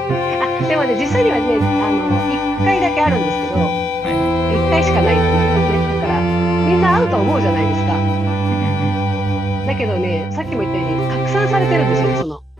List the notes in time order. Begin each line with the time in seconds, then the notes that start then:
Already playing: G4
0.09 C3 F4 C5 G5
0.60 C3 E4 C5 G5
1.10 G2 D4 B4 G5
1.60 G2 B4 G5
2.10 G2 B4 G5
2.57 G2 B4 G5
3.06 F2 B4 G5
3.55 F2 B4 G5
4.04 E2 E4 C5 G5
4.54 G4
5.04 A4 B4
5.56 G4
6.05 F2 F4 A4 D5
7.12 G2 E4 B4 G5
8.26 D4 B4 G5
10.44 C3 E4 C5 G5
10.98 G4
11.50 A4
12.04 G4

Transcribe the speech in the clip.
あでもね、実際にはね、あの1回だけあるんですけど、はいはい。1回しかないっていうね、だから、みんな会うと思うじゃないですか。うんうんだけどね、さっきも言ったように、拡散されてるんですよね、その